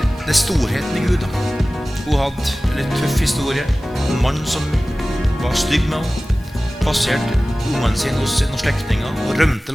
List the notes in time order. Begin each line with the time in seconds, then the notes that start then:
Already playing: A#3 B3 D#4 G#4 A#4 G#5
0.03 kick, closed hi-hat, cabasa, shaker
0.18 closed hi-hat, shaker
0.29 G#1, open hi-hat, high conga, cabasa, shaker
0.43 closed hi-hat, cabasa, shaker
0.55 A#3 B3 D#4 F#4, kick, snare, closed hi-hat, shaker
0.69 G#2, closed hi-hat, high bongo, high conga, shaker
0.81 A#3 B3 D#4 F#4, finger snap, open hi-hat, cabasa, shaker
0.96 closed hi-hat, low conga, cabasa, shaker
1.08 G#1, kick, closed hi-hat, cabasa, shaker
1.21 F#1, closed hi-hat, high conga, low conga, shaker
1.33 G#2 A#3 B3 D#4 F#4, open hi-hat, cabasa, shaker
1.47 closed hi-hat, cabasa, shaker
1.59 kick, snare, closed hi-hat, high conga, cabasa, shaker
1.73 A#3 B3 D#4 F#4, closed hi-hat, shaker
1.85 G#1, open hi-hat, cabasa, shaker
2.00 closed hi-hat, high bongo, high conga, cabasa, shaker
2.12 C#4 B4, kick, closed hi-hat, cabasa, shaker
2.26 closed hi-hat, shaker
2.38 C#2, open hi-hat, high conga, cabasa, shaker
2.51 finger snap, closed hi-hat, cabasa, shaker
2.63 G#3 B3 D#4 G#4, kick, snare, closed hi-hat, shaker
2.78 C#3, closed hi-hat, high bongo, high conga, shaker
2.90 G#3 B3 D#4 F4, open hi-hat, cabasa, shaker
3.04 closed hi-hat, low conga, cabasa, shaker
3.16 C#2, kick, closed hi-hat, shaker
3.29 B1, closed hi-hat, high conga, shaker
3.42 C#3, open hi-hat, cabasa, shaker
3.57 closed hi-hat, cabasa, shaker
3.68 kick, snare, closed hi-hat, high conga, cabasa, shaker
3.82 G#3 B3 D#4 F#4, closed hi-hat, high bongo, shaker
3.94 C#2 G#3 B3 D#4 F4, open hi-hat, cabasa, shaker
4.08 F#3 A#3 C#4 G#4, closed hi-hat, high conga, low conga, cabasa, shaker
4.21 D#4 C#5, kick, closed hi-hat, cabasa, shaker
4.35 closed hi-hat, shaker
4.46 D#2, open hi-hat, high conga, cabasa, shaker
4.61 closed hi-hat, cabasa, shaker
4.72 F#3 A#3 C#4 F4, kick, snare, closed hi-hat, shaker
4.86 D#1, closed hi-hat, high bongo, high conga, shaker
4.98 F#3 A#3 C#4 F4, finger snap, open hi-hat, cabasa, shaker
5.13 closed hi-hat, low conga, cabasa, shaker
5.25 D#2, kick, closed hi-hat, cabasa, shaker
5.39 C#2, closed hi-hat, high conga, low conga, shaker
5.50 D#1 F#3 A#3 C#4 F4, open hi-hat, cabasa, shaker
5.65 closed hi-hat, cabasa, shaker
5.77 kick, snare, closed hi-hat, high conga, shaker
5.91 F#3 A#3 C#4 F4, closed hi-hat, shaker
6.03 A#1 D4 A#4 G#5, open hi-hat, cabasa, shaker
6.16 closed hi-hat, high bongo, high conga, cabasa, shaker
6.29 kick, closed hi-hat, cabasa, shaker
6.44 closed hi-hat, shaker
6.54 A#1, open hi-hat, high conga, cabasa, shaker
6.69 closed hi-hat, cabasa, shaker
6.81 G#3 A#3 D4 G#4, kick, snare, closed hi-hat, shaker
6.96 A#2, closed hi-hat, high bongo, high conga, shaker
7.07 G#3 A#3 D4 F4, open hi-hat, cabasa, shaker
7.21 closed hi-hat, low conga, cabasa, shaker
7.34 A#1, kick, closed hi-hat, shaker
7.48 G#1, closed hi-hat, high conga, shaker
7.59 A#2, open hi-hat, cabasa, shaker
7.74 G#3 A#3 D4 F4, closed hi-hat, cabasa, shaker
7.86 kick, snare, closed hi-hat, high conga, cabasa, shaker
7.99 A#3 B3 D#4 G#4, closed hi-hat, high bongo, shaker
8.12 G#1 G#5, open hi-hat, cabasa, shaker
8.25 closed hi-hat, high conga, low conga, cabasa, shaker
8.38 kick, closed hi-hat, cabasa, shaker
8.52 closed hi-hat, shaker
8.64 G#1, open hi-hat, high conga, cabasa, shaker
8.78 closed hi-hat, cabasa, shaker
8.90 A#3 B3 D#4 F#4, kick, snare, closed hi-hat, shaker
9.04 G#2, closed hi-hat, high bongo, high conga, shaker
9.16 A#3 B3 D#4 F#4, open hi-hat, cabasa, shaker
9.30 closed hi-hat, low conga, cabasa, shaker
9.42 G#1, kick, closed hi-hat, cabasa, shaker